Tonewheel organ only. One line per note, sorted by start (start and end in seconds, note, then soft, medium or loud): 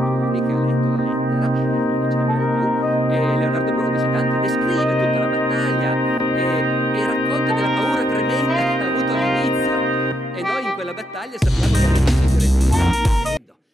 0.00 0.96 C4 medium
0.00 0.96 D#4 medium
0.00 0.96 G4 medium
0.00 0.96 A#4 medium
0.98 6.17 C4 medium
0.98 6.17 D#4 medium
0.98 6.17 G4 medium
0.98 6.17 A#4 medium
6.20 10.11 C4 medium
6.20 10.11 D#4 medium
6.20 10.11 G4 medium
6.20 10.11 A#4 medium
11.74 11.97 C4 medium
11.74 11.97 D#4 medium
11.74 11.97 G4 medium
11.74 11.97 A#4 medium